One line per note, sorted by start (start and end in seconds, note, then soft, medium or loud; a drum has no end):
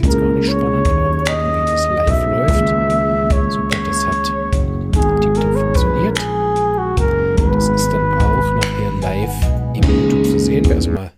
0.00 0.81 C#2 medium
0.00 2.44 A#3 medium
0.00 2.43 E4 medium
0.00 kick medium
0.00 closed hi-hat medium
0.05 2.45 C#4 soft
0.05 0.50 A#4 medium
0.10 2.48 G#4 medium
0.45 1.30 C#5 medium
0.45 closed hi-hat soft
0.85 2.04 D#2 medium
0.85 kick medium
0.85 closed hi-hat soft
1.25 2.12 D#5 loud
1.25 finger snap medium
1.25 closed hi-hat medium
1.67 closed hi-hat soft
2.07 2.45 B1 medium
2.07 3.34 E5 loud
2.07 kick medium
2.07 closed hi-hat soft
2.45 4.49 C#2 medium
2.45 4.88 E3 medium
2.45 4.89 A#3 medium
2.45 kick medium
2.45 closed hi-hat medium
2.50 4.91 D#3 medium
2.50 4.90 C#4 soft
2.55 4.92 G#4 medium
2.90 closed hi-hat soft
3.30 3.72 C#5 medium
3.30 kick medium
3.30 closed hi-hat soft
3.71 4.60 C#5 medium
3.71 finger snap medium
3.71 closed hi-hat medium
4.12 closed hi-hat soft
4.53 4.90 F#1 medium
4.53 kick medium
4.53 closed hi-hat medium
4.89 7.32 F#3 medium
4.89 7.34 G#3 medium
4.89 closed hi-hat medium
4.93 5.76 G#1 medium
4.93 7.35 B3 medium
4.93 7.36 D#4 soft
4.93 5.39 G#4 medium
4.93 kick medium
4.99 7.37 G#4 medium
5.35 5.57 A#4 medium
5.35 closed hi-hat soft
5.56 5.78 C#5 medium
5.74 6.94 A#1 medium
5.74 6.11 B4 medium
5.74 kick medium
5.74 closed hi-hat soft
6.10 6.18 A#4 medium
6.15 6.80 G#4 medium
6.15 finger snap medium
6.15 closed hi-hat medium
6.56 closed hi-hat soft
6.78 6.98 F#4 medium
6.97 7.35 F#1 medium
6.97 7.36 A#4 medium
6.97 kick medium
6.97 closed hi-hat medium
7.34 9.77 F#3 medium
7.34 9.78 G#3 soft
7.34 9.38 B4 medium
7.34 kick medium
7.34 closed hi-hat medium
7.39 9.43 G#1 medium
7.39 9.79 B3 medium
7.39 9.81 D#4 medium
7.44 9.82 B4 medium
7.79 closed hi-hat soft
8.20 kick medium
8.20 closed hi-hat soft
8.61 finger snap loud
8.61 closed hi-hat medium
9.02 9.21 G#5 medium
9.02 closed hi-hat soft
9.23 9.42 F#5 medium
9.42 9.79 B1 medium
9.42 9.80 D#5 medium
9.42 kick medium
9.42 closed hi-hat soft
9.79 10.97 E3 medium
9.79 10.97 A#3 medium
9.79 crash medium
9.83 10.61 C#2 loud
9.83 10.97 C#4 medium
9.83 10.97 D#4 medium
9.83 kick loud
9.89 10.97 G#4 medium
10.24 closed hi-hat soft
10.64 10.97 E2 medium
10.64 kick medium
10.64 closed hi-hat medium